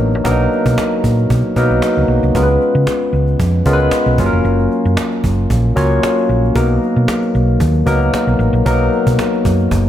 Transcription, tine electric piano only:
Already playing: F#3 A#3 B3 D4 D#4 A#4
0.24 F#3 A#3 B3 D4 A#4
0.31 D#4
1.56 F#3 A#3 B3 D#4 A#4
2.35 G#3 B3 C#4 F4 A#4
2.43 B4
3.66 G#3 B3 C#4 F4 A#4
3.73 B4
4.19 F#3 A#3 C#4 F4 G#4
4.26 A#4
5.76 F#3 A#3 C#4 F4 C#5
6.55 F#3 A#3 B3 D#4 A#4
7.86 F#3 A#3 B3 D#4 A#4
8.65 F#3 A#3 B3 D#4 A#4

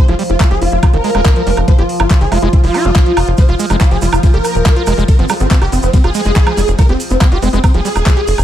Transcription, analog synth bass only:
0.08 F1
0.30 F1
0.51 F1
0.62 F1
0.72 F1
0.93 F1
1.15 D#1
1.47 F1
1.57 F1
1.79 G1
2.00 G1
2.21 F1
2.32 F1
2.42 F1
2.64 F1
2.85 F1
3.17 F1
3.28 F1
3.49 F1
3.70 F1
3.91 F1
4.02 F1
4.13 F1
4.34 F1
4.55 D#1
4.87 F1
4.98 F1
5.19 G1
5.40 G1
5.62 F1
5.72 F1
5.83 F1
6.04 F1
6.25 F1
6.57 F1
6.68 F1
6.89 F1
7.10 F1
7.32 F1
7.42 F1
7.53 F1
7.74 F1
7.96 D#1
8.28 F1
8.38 F1

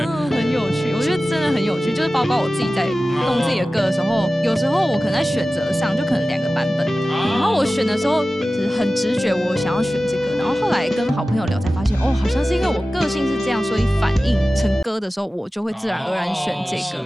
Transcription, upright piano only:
Already playing: D2 D3 F3
0.31 A1
0.70 D3
1.08 F3
1.47 D3
1.84 F3
2.23 D3
2.61 C2
3.00 C3
3.39 E3
3.78 C3
4.17 E3
4.55 C3
4.94 G1
5.32 C3
5.71 E3
6.09 C3
6.48 E3
6.86 C3
7.24 G2
7.63 B3
8.02 D4
8.40 B2
8.79 D4
9.16 G3
9.55 D2
9.94 B3
10.32 D4
10.70 B3
11.08 D4 G5
11.47 B3
11.85 C3
12.04 E4
12.24 G3
12.43 E4
12.62 G3
12.81 E4
13.00 G3
13.19 E4
13.38 G3
13.58 E4
13.77 G3
13.96 E4
14.15 G2
14.35 E4
14.54 G3
14.74 E4

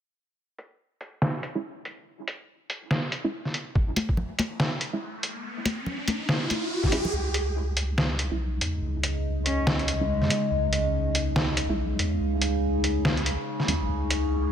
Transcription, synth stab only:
1.55 G#3 C#4 E4
3.24 G#3 C#4 E4
4.93 G#3 C#4 E4
6.92 G#3 C#4 E4
8.31 G#3 C#4 E4
10.01 G#3 C#4 E4
11.69 G#3 C#4 E4
13.68 G#3 C#4 E4

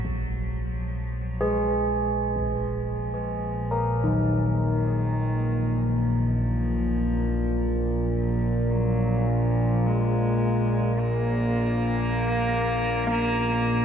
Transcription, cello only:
0.06 F3
2.35 F3
4.66 D#3
5.82 F3
8.12 F3
8.70 F#3
9.29 F3
9.87 G#3
11.00 A#3

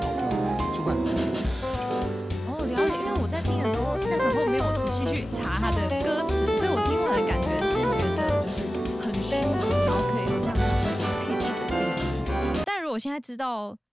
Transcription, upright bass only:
0.01 D2
0.30 C2
0.59 D#2
0.88 D2
1.16 E2
1.45 G2
1.73 A2
2.02 G2
2.30 F#2
2.58 D2
2.87 E2
3.04 muted upright bass stroke
3.15 F2
3.44 G2
3.73 C2
4.01 A#1
4.29 A1
4.58 G1
4.86 F#1
5.14 A1
5.43 C2
5.72 F2
6.00 E2
6.28 D2
6.57 F#2
6.85 E2
7.01 muted upright bass stroke
7.14 F2
7.30 muted upright bass stroke
7.42 D#2
7.51 C2
7.60 A1
7.70 C2
7.98 F2
8.28 G2
8.37 F#2
8.47 D2
8.56 E2
8.85 D2
9.14 A1
9.41 G1
9.70 F#1
9.98 B1
10.25 A1
10.35 G1
10.45 F#1
10.55 G1
10.82 G2
11.12 F#2
11.39 E2
11.68 D2
11.97 C2
12.26 C#2
12.54 D#2

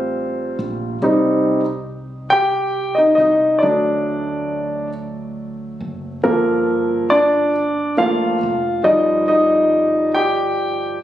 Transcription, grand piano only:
Already playing: G3 A3 C4 F4 C5
1.02 G3 C4 D#4
2.30 G4 G5
2.95 D#4 D#5
3.15 D#5
3.19 D#4
3.59 F#3 A3 D5
3.63 D4
6.23 F3 A#3 A4 A#4
7.10 D4 D5
7.97 F3 A3 A#3 F4 F5
8.84 F3 G3 D#4 D5 D#5
9.28 D#4 D#5
10.14 G4 G5

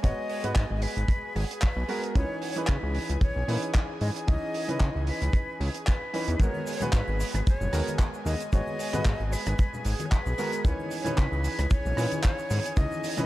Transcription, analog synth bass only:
0.04 G#1
0.44 G#2
0.56 G#2
0.71 G#1
0.97 G#1
1.36 G#1
1.76 B1
2.15 C#2
2.69 C#3
2.83 C#2
3.10 C#2
3.21 B1
3.36 B1
3.48 A#2
4.01 G#2
4.28 C#2
4.69 C#3
4.80 C#3
4.95 C#2
5.22 C#2
5.60 C#2
6.28 E2
6.40 G#1
6.93 G#2
7.08 G#1
7.34 G#1
7.47 F#1
7.61 F#1
7.73 D#2
8.26 D#2
8.53 G#1
8.94 G#2
9.05 G#2
9.20 G#1
9.47 G#1
9.85 G#1
10.26 B1
10.65 C#2
11.18 C#3
11.32 C#2
11.59 C#2
11.71 B1
11.86 B1
11.97 A#2
12.51 G#2
12.77 C#2
13.18 C#3

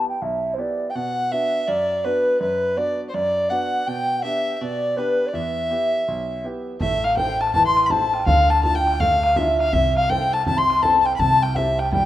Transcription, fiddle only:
0.90 G5
0.95 F#5
1.32 E5
1.68 D5
2.04 B4
2.40 B4
2.77 D5
3.09 C5
3.14 D5
3.50 F#5
3.87 G5
4.24 E5
4.56 E5
4.62 D5
4.98 B4
5.28 D5
5.34 E5
6.81 E5
7.04 F5
7.17 G5
7.41 A5
7.54 A5
7.66 C6
7.86 B5
7.90 A5
8.27 F5
8.50 A5
8.64 A5
8.75 G5
9.00 F5
9.36 E5
9.60 F5
9.73 E5
9.97 F5
10.10 G5
10.33 A5
10.47 A5
10.58 C6
10.83 A5
11.01 A5
11.06 G5
11.16 A5 B5
11.42 G5
11.56 E5
11.79 G5
11.93 G5

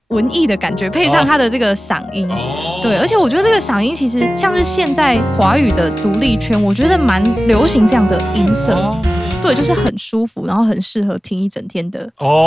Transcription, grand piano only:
0.11 D#2 D#3 F#3 C#4 F4
0.16 G#4
0.67 C#3 G#3 D#4 F#4 A#4
0.87 D#5
0.97 C#5
1.06 C5
1.16 A#4
1.20 D#2 D#3
1.24 F#3 C#4
1.29 F4 G#4
1.95 F#5
2.02 F5
2.08 D#5
2.16 C#5
2.23 C5
2.30 D#2 D#3 A#4
2.36 F#3 C#4
2.41 F4 G#4
2.82 C#3 G#3 D#4 F#4 A#4
3.06 A#4
3.14 C5
3.20 C#5
3.27 D#5
3.34 F5
3.40 D#2 D#3 F#5
3.46 F#3 C#4
3.51 F4 G#4
4.18 C#3 G#3 D#4 F#4 A#4
5.14 D#3 G#3 C#4 F#4 A#4
5.69 D#3 G#3 C#4 F#4 A#4
7.53 F3 A#3 D#4 G#4 C5
7.93 D3 G3 C4 F4 A4
8.10 D#3 G#3 C#4 F#4 A#4
9.49 F#3 C4 F4 A#4 C#5
9.77 D#3 G#3 C#4 F#4 A#4

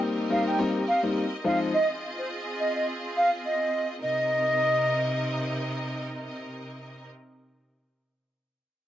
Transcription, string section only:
Already playing: C4 G4 A#4 D#5
1.45 F4 G#4
4.02 C3 C4 D#4 A#4 D#5

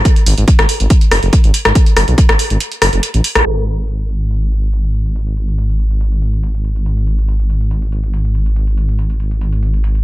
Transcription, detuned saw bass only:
0.26 G#1
0.37 G#1
0.59 G#1
0.80 G#1
1.12 F#1
1.23 F#1
1.44 G#1
1.65 G#1
1.97 F#1
2.08 B1
2.29 G#1
2.50 G#1
2.82 F#1
2.93 F#1
3.14 A1
3.35 A1
3.45 G#1

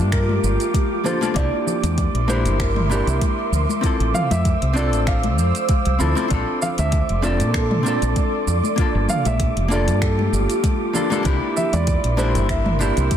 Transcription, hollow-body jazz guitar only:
Already playing: A#3 D4 F4 A5
1.04 A#3 D4 F4 A4
1.21 A#3 D4 F4 A4
1.34 A#3 D4 E4
1.39 G4
2.28 A#3 D4 E4 G4
2.89 A#3 D4 E4 G4
3.81 C4 E4 F4
3.86 A4
4.73 C4 D4 F4
4.79 A4
5.99 C4 E4 F4 A4
6.15 C4 E4 F4 A4
6.28 C4 D4 F4
6.33 A4
7.22 C4 D4 F4 A4
7.83 C4 D4 F4
7.88 A4
8.76 A#3 D4 F4
8.81 A4
9.68 A#3 D4 F4
9.73 A4
10.93 A#3 D4 F4 A4
11.10 A#3 D4 F4 A4
11.23 A#3 D4 E4
11.28 G4
12.17 A#3 D4 E4 G4
12.79 A#3 D4 E4 G4

